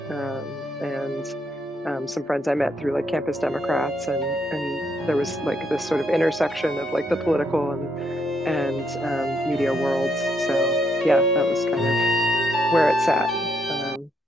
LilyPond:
<<
  \new Staff \with { instrumentName = "Violin" } { \time 3/4 \key d \minor \tempo 4 = 79 d''2~ d''8 r8 | \key bes \minor r4 f''4 bes''4 | aes''2 ges''4 | r4 c''4 f''4 |
ees''2 des''4 | \key g \dorian bes''4 a''4 g''4 | }
  \new Staff \with { instrumentName = "Harp" } { \time 3/4 \key d \minor \tuplet 3/2 { <d, a>8 a8 d'8 f'8 a'8 f'8 a'8 f'8 d'8 } | \key bes \minor bes,,16 f,16 des'16 f'16 bes'16 des''16 f''16 des''16 bes'16 f'16 des'16 f,16 | bes,,16 ges,16 ees'16 ges'16 c''16 ees''16 ges''16 ees''16 c''16 ges'16 ees'16 ges,16 | <f,, f,>16 c16 ees'16 f'16 a'16 f'16 ees'16 c16 f'16 a'16 f'16 ees'16 |
<bes,, bes,>16 f16 des'16 f'16 bes'16 des''16 bes'16 f'16 des''16 bes'16 f'16 des'16 | \key g \dorian <bes,, bes,>16 bes16 d'16 g'16 d''16 g'16 g''16 d''16 g'16 d''16 g'16 d'16 | }
>>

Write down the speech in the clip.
Um, and um, some friends I met through like campus Democrats and and there was like this sort of intersection of like the political and and um, media worlds. So yeah, that was kind of where it sat um,